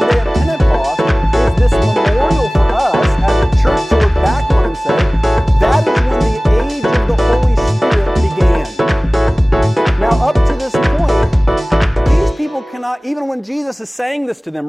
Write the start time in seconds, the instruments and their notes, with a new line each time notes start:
Already playing: violin section A5
0.01 grand piano E4 F#4 A4 B4 D5, snare, closed hi-hat, tambourine
0.11 kick, snare, clap, closed hi-hat, tambourine
0.25 grand piano E4 F#4 A4 B4 D5, snare
0.34 fm bass D2, snare, closed hi-hat, open hi-hat, tambourine, high conga
0.50 snare, closed hi-hat, tambourine
0.60 fm bass A1, grand piano E4 F#4 A4 B4 C#5, kick, closed hi-hat, tambourine
0.74 cross-stick, tambourine
0.84 closed hi-hat, open hi-hat, tambourine
0.99 grand piano E4 F#4 A4 B4 C#5, cross-stick, closed hi-hat, tambourine, high conga
1.09 kick, snare, clap, closed hi-hat, open hi-hat, tambourine
1.23 fm bass A1
1.33 grand piano E4 F#4 G#4 A4 C#5, closed hi-hat, open hi-hat, tambourine
1.47 kick, cross-stick, closed hi-hat
1.57 kick, closed hi-hat, tambourine
1.71 grand piano E4 F#4 G#4 A4 C#5, snare, tambourine, high conga
1.82 fm bass A2, closed hi-hat, open hi-hat, tambourine
1.96 grand piano E4 F#4 G#4 A4 B4, closed hi-hat, tambourine
2.06 kick, snare, clap, closed hi-hat, tambourine
2.20 grand piano E4 F#4 G#4 A4 C#5
2.31 fm bass A1, closed hi-hat, open hi-hat, tambourine, high conga
2.44 closed hi-hat, tambourine
2.55 fm bass A1, grand piano E4 F#4 A4 B4 D5, kick, closed hi-hat, tambourine
2.69 cross-stick, closed hi-hat, tambourine
2.79 snare, closed hi-hat, open hi-hat, tambourine
2.94 grand piano E4 F#4 A4 B4 C#5, cross-stick, closed hi-hat, tambourine, high conga
3.04 kick, snare, clap, closed hi-hat, tambourine
3.18 fm bass A1, snare
3.28 grand piano E4 F#4 A4 B4 D5, closed hi-hat, open hi-hat, tambourine
3.43 kick, cross-stick, closed hi-hat
3.52 kick, closed hi-hat, tambourine
3.67 grand piano E4 F#4 A4 B4 D5, closed hi-hat, tambourine, high conga
3.77 closed hi-hat, open hi-hat, tambourine
3.91 fm bass D2, grand piano E4 F#4 A4 B4 D5, snare, clap, closed hi-hat, tambourine
4.01 kick, snare, clap, closed hi-hat, tambourine
4.15 grand piano E4 F#4 A4 B4 D5, snare, tambourine
4.26 fm bass A1, snare, closed hi-hat, open hi-hat, tambourine, high conga
4.39 snare, closed hi-hat, tambourine
4.50 fm bass A1, grand piano E4 F#4 A4 B4 C#5, kick, closed hi-hat, tambourine
4.65 cross-stick
4.74 closed hi-hat, open hi-hat, tambourine
4.89 grand piano E4 F#4 A4 B4 C#5, cross-stick, closed hi-hat, tambourine, high conga
4.99 kick, snare, clap, closed hi-hat, open hi-hat, tambourine
5.13 fm bass A1
5.23 grand piano E4 F#4 G#4 A4 C#5, closed hi-hat, open hi-hat, tambourine
5.38 kick, cross-stick, closed hi-hat
5.47 kick, closed hi-hat, tambourine
5.61 grand piano E4 F#4 G#4 A4 C#5, snare, tambourine, high conga
5.72 fm bass A2, closed hi-hat, open hi-hat, tambourine
5.86 grand piano E4 F#4 G#4 A4 B4, closed hi-hat, tambourine
5.96 kick, snare, clap, closed hi-hat, tambourine
6.11 grand piano E4 F#4 G#4 A4 C#5
6.20 fm bass A1, closed hi-hat, open hi-hat, tambourine, high conga
6.35 closed hi-hat, tambourine
6.45 fm bass A1, grand piano E4 F#4 A4 B4 D5, kick, closed hi-hat, tambourine
6.59 cross-stick, tambourine
6.70 snare, closed hi-hat, open hi-hat, tambourine
6.83 grand piano E4 F#4 A4 B4 C#5, cross-stick, closed hi-hat, tambourine, high conga
6.94 kick, snare, clap, closed hi-hat, tambourine
7.08 fm bass A1, snare
7.18 grand piano E4 F#4 A4 B4 D5, closed hi-hat, open hi-hat, tambourine
7.33 cross-stick, closed hi-hat, tambourine
7.43 kick, closed hi-hat, tambourine
7.57 grand piano E4 F#4 A4 B4 D5, closed hi-hat, tambourine, high conga
7.67 fm bass A2, closed hi-hat, open hi-hat, tambourine
7.82 grand piano E4 F#4 A4 B4 D5, snare, closed hi-hat, tambourine
7.91 kick, snare, clap, closed hi-hat, tambourine
8.06 grand piano E4 F#4 A4 B4 D5, snare
8.15 fm bass D2, snare, closed hi-hat, open hi-hat, tambourine, high conga
8.30 snare, closed hi-hat, tambourine
8.40 fm bass A1, grand piano E4 F#4 A4 B4 C#5, kick, closed hi-hat, tambourine
8.55 cross-stick, tambourine
8.65 closed hi-hat, open hi-hat, tambourine
8.79 grand piano E4 F#4 A4 B4 C#5, cross-stick, closed hi-hat, tambourine, high conga
8.89 kick, snare, clap, closed hi-hat, open hi-hat, tambourine
9.04 fm bass A1
9.13 grand piano E4 F#4 G#4 A4 C#5, closed hi-hat, open hi-hat, tambourine
9.28 kick, cross-stick, closed hi-hat, tambourine
9.38 kick, closed hi-hat, tambourine
9.52 grand piano E4 F#4 G#4 A4 C#5, snare, tambourine, high conga
9.62 fm bass A2, closed hi-hat, open hi-hat, tambourine
9.77 grand piano E4 F#4 G#4 A4 B4, closed hi-hat, tambourine
9.87 kick, snare, clap, closed hi-hat, tambourine
10.01 grand piano E4 F#4 G#4 A4 C#5
10.11 fm bass A1, closed hi-hat, open hi-hat, tambourine, high conga
10.25 closed hi-hat, tambourine
10.35 fm bass A1, grand piano E4 F#4 A4 B4 D5, kick, closed hi-hat, tambourine
10.50 cross-stick, closed hi-hat, tambourine
10.60 snare, closed hi-hat, open hi-hat, tambourine
10.74 grand piano E4 F#4 A4 B4 C#5, cross-stick, closed hi-hat, tambourine, high conga
10.84 kick, snare, clap, closed hi-hat, tambourine
10.99 fm bass A1, snare, closed hi-hat, tambourine
11.09 grand piano E4 F#4 A4 B4 D5, closed hi-hat, open hi-hat, tambourine
11.23 kick, cross-stick, closed hi-hat, tambourine
11.33 kick, snare, closed hi-hat, tambourine
11.47 grand piano E4 F#4 A4 B4 D5, tambourine, high conga
11.57 closed hi-hat, open hi-hat, tambourine
11.72 fm bass A1, grand piano E4 F#4 A4 B4 D5, snare, clap, closed hi-hat, tambourine
11.82 kick, clap, closed hi-hat, tambourine
11.96 grand piano E4 F#4 A4 B4 D5, closed hi-hat
12.06 fm bass A1, grand piano E4 F#4 A4 B4 C#5, kick, crash, tambourine, high conga
12.20 tambourine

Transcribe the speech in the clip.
the day of Pentecost is this memorial for us as a church to look back on and say, that is when the age of the Holy Spirit began. Now, up to this point, these people cannot, even when Jesus is saying this to them